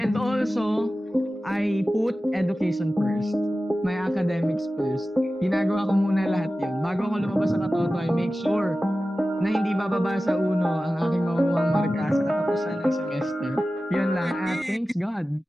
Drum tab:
SH |x-xxx-xxx-xxxxxx|x-xxx-xxx-xxxxxx|x-xxx-xxx-xxxxxx|xxxxxxxxx-xxxxxx|

SH |x-xxx-xxx-xxxxxx|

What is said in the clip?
And also, I put education first. My academics first. Ginagawa ko muna lahat yon. Bago ako lumabas sa katoto, I make sure na hindi bababa sa uno ang aking makukuhang marka sa katapusan ng semester. Yun lang. At thanks God.